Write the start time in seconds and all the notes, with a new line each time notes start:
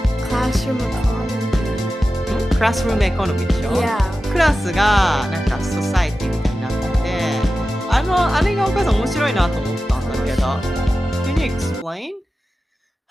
Already playing: A3 C4 E4 A4 C5 E5 C6
0.05 A1, kick, closed hi-hat
0.19 closed hi-hat
0.30 A1 A3 C4 E4 C5, closed hi-hat
0.43 closed hi-hat
0.55 A2, kick, snare, closed hi-hat
0.79 A1 A3 C4 E4 C5, closed hi-hat
0.92 A1, closed hi-hat
1.04 A1, kick, closed hi-hat
1.29 A2 A3 C4 E4 C5, closed hi-hat
1.41 closed hi-hat
1.53 A1 A3 C4 E4 C5, kick, snare, closed hi-hat
1.65 closed hi-hat
1.78 A2 A3 C4 F4 C5, closed hi-hat
1.90 closed hi-hat
2.02 F1 F5, kick, closed hi-hat
2.15 closed hi-hat
2.27 F1 A3 C4 F4 C5, closed hi-hat
2.40 closed hi-hat
2.51 F2, kick, snare, closed hi-hat
2.76 F1 A3 C4 F4 C5, closed hi-hat
2.89 F1, closed hi-hat
3.01 F1, kick, closed hi-hat
3.25 F2 A3 C4 F4 C5, closed hi-hat
3.38 closed hi-hat
3.50 F1 A3 C4 F4 C5, kick, snare, closed hi-hat
3.62 closed hi-hat
3.75 F2 G3 B3 D4 B4, closed hi-hat
3.87 closed hi-hat
3.99 G1 B4 D5 G5 D6, kick, closed hi-hat
4.12 closed hi-hat
4.24 G1 G3 B3 D4 B4, closed hi-hat
4.36 closed hi-hat
4.48 G2, kick, snare, closed hi-hat
4.73 G1 G3 B3 D4 B4, closed hi-hat
4.85 G1, closed hi-hat
4.97 G1, kick, closed hi-hat
5.22 G2 G3 B3 D4 B4, closed hi-hat
5.35 closed hi-hat
5.47 G1, kick, snare, closed hi-hat
5.59 G3 B3 D4 B4, closed hi-hat
5.71 G2 G3 B3 D4 B4, closed hi-hat
5.83 closed hi-hat
5.96 A1 A4 C5 E5 C6, kick, closed hi-hat
6.08 closed hi-hat
6.20 A1 A3 C4 E4 C5, closed hi-hat
6.33 closed hi-hat
6.45 A2, kick, snare, closed hi-hat
6.70 A1 A3 C4 E4 C5, closed hi-hat
6.82 A1, closed hi-hat
6.94 A1, kick, closed hi-hat
7.19 A2 A3 C4 E4 C5, closed hi-hat
7.32 closed hi-hat
7.43 A1 A3 C4 E4 C5, kick, snare, closed hi-hat
7.56 closed hi-hat
7.68 A2 A3 C4 E4 C5, closed hi-hat
7.81 closed hi-hat
7.92 A1, kick, closed hi-hat
8.04 closed hi-hat
8.17 A1 A3 C4 E4 C5, closed hi-hat
8.29 closed hi-hat
8.41 A2, kick, snare, closed hi-hat
8.66 A1 A3 C4 E4 C5, closed hi-hat
8.79 A1, closed hi-hat
8.91 A1, kick, closed hi-hat
9.16 A2 A3 C4 E4 C5, closed hi-hat
9.28 closed hi-hat
9.39 A1 A3 C4 E4 C5, kick, snare, closed hi-hat
9.53 closed hi-hat
9.65 A2 A3 C4 F4 C5, closed hi-hat
9.77 closed hi-hat
9.89 F1 F5 C6, kick, closed hi-hat
10.01 closed hi-hat
10.14 F1 A3 C4 F4 C5, closed hi-hat
10.26 closed hi-hat
10.38 F2, kick, snare, closed hi-hat
10.63 F1 A3 C4 F4 C5, closed hi-hat
10.76 F1, closed hi-hat
10.87 F1, kick, closed hi-hat
11.12 F2 A3 C4 F4 C5, closed hi-hat
11.24 closed hi-hat
11.37 F1 A3 C4 F4 C5, kick, snare, closed hi-hat
11.49 closed hi-hat
11.61 F2 G3 B3 D4 B4, closed hi-hat
11.74 closed hi-hat